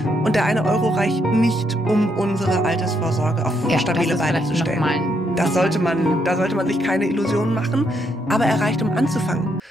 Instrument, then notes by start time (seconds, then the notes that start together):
hollow-body jazz guitar
0.05 D#3 F#3 C#4 F#4 A#4
0.47 F#4
0.65 F#3 F#4
1.07 C#4
1.23 A#2 A#4
1.85 F3 G#4
2.25 F#3
2.44 G#2 G#3 F#4
2.87 G#4
3.05 A#2
3.45 B2
3.63 C#3 G#3 B3 F4 B4
4.06 F4
4.24 D3
4.66 F3
4.84 F#3 C#4 F4 A#4
5.28 F4
5.44 C#4 G#4
5.88 F4
6.05 C#3 A#4
6.66 C#4 F4
7.25 A#2 A#3 C#4 E4 C#5
7.86 B2
8.27 C#3
8.44 D#3 G3 C#4 F#4
8.87 F#4
9.05 F#3
9.46 G3